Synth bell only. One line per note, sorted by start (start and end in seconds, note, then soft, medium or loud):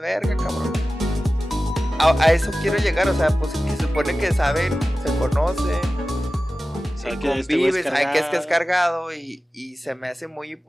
0.39 0.58 C#6 medium
1.51 1.74 B5 medium
1.76 1.98 B5 medium
2.42 2.93 G#6 medium
3.95 4.11 C#7 medium
4.46 4.65 E6 medium
5.58 5.81 D6 medium
6.08 6.30 D6 medium
6.34 6.55 D6 medium
7.10 7.20 F6 medium
7.25 7.32 F6 medium